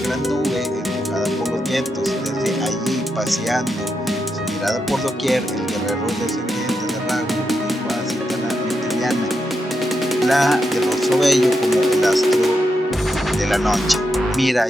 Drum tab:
CC |----------------|----------------|----------------|----------------|
HH |x-x-x-x-x-x-x-x-|x-x-x-x-x-x-x-x-|x-x-x-x-x-x-x-x-|x-x-x-x-x-x-x-x-|
SD |o---o---o---o---|o---o---o---o---|o---o---o---o---|o---o---o---o---|
BD |----------------|----------------|----------------|----------------|

CC |----------------|----------------|----------------|----------------|
HH |x-x-x-o-x-x-x-x-|x-x-x-o-x-x-x-x-|x-x-x-o-x-x-x-x-|x-x-x-o-x-x-----|
SD |o-o-o-o-o-o-o-o-|o-o-o-o-o-o-o-o-|oooooooooooooooo|oooooooooooo----|
BD |----------------|----------------|----------------|----------------|

CC |x---------------|
HH |x-x-x-o-x-x-x-x-|
SD |--------o-------|
BD |o-----o---------|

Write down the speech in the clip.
gran nube empujada por los vientos. Desde allí, paseando, su mirada por doquier, el guerrero descendiente de Ragu dijo a Citala Mitiliana, la del rostro bello como el astro de la noche. Mira,